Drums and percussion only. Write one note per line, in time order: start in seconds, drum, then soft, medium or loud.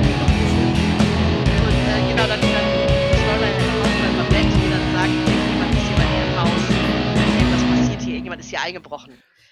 0.03 kick medium
0.03 open hi-hat medium
0.28 kick loud
0.28 open hi-hat medium
0.75 open hi-hat medium
0.99 snare loud
0.99 open hi-hat medium
1.46 kick medium
1.46 open hi-hat medium
1.58 kick medium
1.71 kick loud
1.71 open hi-hat medium
2.18 open hi-hat medium
2.42 snare loud
2.42 open hi-hat medium
2.89 kick medium
2.89 open hi-hat soft
3.13 kick loud
3.13 open hi-hat medium
3.59 open hi-hat medium
3.84 snare loud
3.84 open hi-hat medium
4.31 kick medium
4.31 open hi-hat medium
4.43 kick medium
4.55 kick loud
4.55 open hi-hat medium
5.02 open hi-hat soft
5.26 snare loud
5.26 open hi-hat medium
5.72 kick medium
5.72 open hi-hat medium
5.97 kick loud
5.97 snare medium
6.45 snare medium
6.57 snare medium
6.69 snare medium
7.16 snare loud
7.28 snare medium
7.39 kick medium
7.39 crash medium